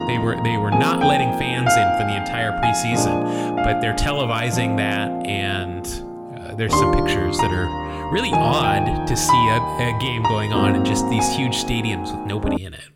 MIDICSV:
0, 0, Header, 1, 2, 480
1, 0, Start_track
1, 0, Tempo, 949367
1, 1483, Time_signature, 4, 2, 24, 8
1, 6355, End_track
2, 0, Start_track
2, 0, Title_t, "Upright piano"
2, 0, Program_c, 0, 0
2, 0, Control_c, 0, 64, 127
2, 0, Note_on_c, 0, 41, 48
2, 0, Note_on_c, 0, 51, 47
2, 0, Note_on_c, 0, 56, 48
2, 0, Note_on_c, 0, 58, 44
2, 0, Note_on_c, 0, 65, 57
2, 0, Note_on_c, 0, 82, 97
2, 345, Note_off_c, 0, 82, 0
2, 365, Note_on_c, 0, 80, 78
2, 368, Note_off_c, 0, 58, 0
2, 368, Note_on_c, 0, 53, 41
2, 375, Note_on_c, 0, 58, 35
2, 377, Note_on_c, 0, 60, 35
2, 383, Note_on_c, 0, 68, 45
2, 511, Note_on_c, 0, 79, 92
2, 524, Note_off_c, 0, 80, 0
2, 586, Note_off_c, 0, 79, 0
2, 841, Note_on_c, 0, 77, 101
2, 1328, Note_on_c, 0, 80, 88
2, 1342, Note_off_c, 0, 77, 0
2, 1475, Note_on_c, 0, 46, 54
2, 1478, Note_off_c, 0, 53, 0
2, 1483, Note_off_c, 0, 41, 0
2, 1484, Note_off_c, 0, 51, 0
2, 1485, Note_off_c, 0, 56, 0
2, 1486, Note_off_c, 0, 58, 0
2, 1486, Note_on_c, 0, 53, 47
2, 1487, Note_off_c, 0, 60, 0
2, 1488, Note_off_c, 0, 65, 0
2, 1490, Note_off_c, 0, 68, 0
2, 1490, Control_c, 0, 64, 0
2, 1493, Note_on_c, 0, 56, 46
2, 1501, Note_on_c, 0, 62, 57
2, 1575, Control_c, 0, 64, 127
2, 1791, Note_off_c, 0, 80, 0
2, 1807, Note_on_c, 0, 77, 80
2, 2281, Note_off_c, 0, 53, 0
2, 2289, Note_on_c, 0, 53, 41
2, 2305, Note_on_c, 0, 60, 39
2, 2751, Note_off_c, 0, 77, 0
2, 3381, Note_on_c, 0, 39, 49
2, 3391, Note_off_c, 0, 62, 0
2, 3398, Note_on_c, 0, 62, 44
2, 3401, Note_off_c, 0, 46, 0
2, 3401, Note_on_c, 0, 84, 104
2, 3403, Note_off_c, 0, 53, 0
2, 3410, Note_off_c, 0, 56, 0
2, 3411, Note_off_c, 0, 60, 0
2, 3413, Control_c, 0, 64, 0
2, 3419, Note_on_c, 0, 55, 42
2, 3439, Note_on_c, 0, 65, 58
2, 3488, Control_c, 0, 64, 127
2, 3712, Note_off_c, 0, 84, 0
2, 3737, Note_on_c, 0, 82, 96
2, 4205, Note_on_c, 0, 51, 42
2, 4212, Note_on_c, 0, 80, 85
2, 4213, Note_on_c, 0, 53, 39
2, 4220, Note_on_c, 0, 63, 45
2, 4230, Note_off_c, 0, 82, 0
2, 4367, Note_on_c, 0, 79, 86
2, 4369, Note_off_c, 0, 80, 0
2, 4441, Note_off_c, 0, 79, 0
2, 4696, Note_on_c, 0, 83, 103
2, 5180, Note_on_c, 0, 82, 98
2, 5189, Note_off_c, 0, 83, 0
2, 5313, Note_off_c, 0, 39, 0
2, 5322, Note_off_c, 0, 62, 0
2, 5325, Note_off_c, 0, 51, 0
2, 5327, Note_on_c, 0, 44, 46
2, 5329, Note_off_c, 0, 53, 0
2, 5332, Note_off_c, 0, 55, 0
2, 5332, Note_off_c, 0, 63, 0
2, 5332, Control_c, 0, 64, 0
2, 5332, Note_on_c, 0, 54, 47
2, 5333, Note_on_c, 0, 58, 47
2, 5335, Note_on_c, 0, 60, 60
2, 5342, Note_off_c, 0, 65, 0
2, 5431, Control_c, 0, 64, 127
2, 5637, Note_off_c, 0, 82, 0
2, 5657, Note_on_c, 0, 80, 74
2, 6285, Note_off_c, 0, 60, 0
2, 6286, Note_on_c, 0, 56, 46
2, 6292, Note_on_c, 0, 60, 41
2, 6299, Note_on_c, 0, 62, 48
2, 6355, Note_off_c, 0, 44, 0
2, 6355, Note_off_c, 0, 54, 0
2, 6355, Note_off_c, 0, 56, 0
2, 6355, Note_off_c, 0, 58, 0
2, 6355, Note_off_c, 0, 60, 0
2, 6355, Note_off_c, 0, 62, 0
2, 6355, Note_off_c, 0, 80, 0
2, 6355, End_track
0, 0, End_of_file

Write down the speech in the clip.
They were they were not letting fans in for the entire preseason, but they're televising that and. Uh, there's some pictures that are really odd to see a, a game going on in just these huge stadiums with nobody in it.